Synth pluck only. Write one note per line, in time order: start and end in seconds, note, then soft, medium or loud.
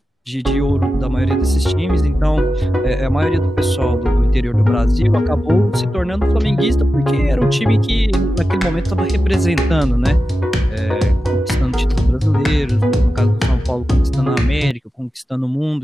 0.45 0.76 C#4 medium
0.45 0.76 F#4 medium
0.45 0.77 G#4 medium
0.82 1.22 C#4 medium
0.82 1.23 F#4 medium
0.82 1.23 G#4 medium
1.30 1.60 C#4 medium
1.30 1.60 F#4 medium
1.30 1.61 G#4 loud
1.65 1.86 C#4 medium
1.65 1.86 F#4 medium
1.65 1.86 A#4 medium
1.89 2.31 C#4 medium
1.89 2.31 F#4 medium
1.89 2.31 G#4 medium
2.37 2.68 D#4 medium
2.37 2.68 F#4 medium
2.37 2.69 B4 medium
2.74 3.14 D#4 medium
2.74 3.15 F#4 medium
2.74 3.15 B4 medium
3.22 3.52 D#4 medium
3.22 3.52 F#4 medium
3.22 3.53 B4 loud
3.57 3.78 D#4 medium
3.57 3.78 F#4 medium
3.57 3.78 B4 medium
3.81 4.05 D#4 medium
3.81 4.05 F#4 medium
3.81 4.06 B4 medium
4.05 4.57 B3 medium
4.05 4.57 G#4 medium
4.05 4.57 A#4 medium
4.66 5.06 B3 medium
4.66 5.07 G#4 medium
4.66 5.07 A#4 medium
5.14 5.44 B3 medium
5.14 5.44 G#4 medium
5.14 5.45 A#4 loud
5.49 5.70 B3 medium
5.49 5.70 G#4 medium
5.49 5.70 A#4 medium
5.73 6.15 B3 medium
5.73 6.15 G#4 medium
5.73 6.15 A#4 medium
6.21 6.52 C#4 medium
6.21 6.52 F4 medium
6.21 6.53 G#4 medium
6.58 6.98 C#4 medium
6.58 6.99 F4 medium
6.58 6.99 G#4 medium
7.06 7.36 C#4 medium
7.06 7.36 F4 medium
7.06 7.36 G#4 loud
7.41 7.62 C#4 medium
7.41 7.62 F4 medium
7.41 7.62 G#4 medium
7.65 8.07 C#4 medium
7.65 8.07 F4 medium
7.65 8.07 G#4 medium
8.13 8.44 C#4 medium
8.13 8.44 F#4 medium
8.13 8.45 G#4 medium
8.50 8.90 C#4 medium
8.50 8.91 F#4 medium
8.50 8.91 B4 medium
8.98 9.28 C#4 medium
8.98 9.28 F#4 medium
8.98 9.29 G#4 medium
9.33 9.54 C#4 medium
9.33 9.54 F#4 medium
9.33 9.54 G#4 medium
9.57 9.99 C#4 medium
9.57 9.99 F#4 medium
9.57 9.99 G#4 medium
10.05 10.36 D#4 medium
10.05 10.36 F#4 medium
10.05 10.37 B4 medium
10.42 10.82 D#4 medium
10.42 10.83 F#4 medium
10.42 10.83 B4 medium
10.90 11.20 D#4 medium
10.90 11.20 F#4 medium
10.90 11.21 B4 medium
11.25 11.46 D#4 medium
11.25 11.46 F#4 medium
11.25 11.46 B4 medium
11.49 11.73 D#4 medium
11.49 11.73 F#4 medium
11.49 11.74 B4 medium
11.73 12.25 B3 medium
11.73 12.25 G#4 medium
11.73 12.25 A#4 loud
12.34 12.74 B3 medium
12.34 12.75 G#4 medium
12.34 12.75 A#4 medium
12.82 13.12 B3 medium
12.82 13.12 G#4 medium
12.82 13.13 B4 loud
13.17 13.38 B3 medium
13.17 13.38 G#4 medium
13.17 13.38 A#4 medium
13.41 13.83 B3 medium
13.41 13.83 G#4 medium
13.41 13.83 A#4 medium
13.89 14.20 C#4 medium
13.89 14.20 F4 medium
13.89 14.21 G#4 medium
14.26 14.66 C#4 medium
14.26 14.67 F4 medium
14.26 14.67 G#4 medium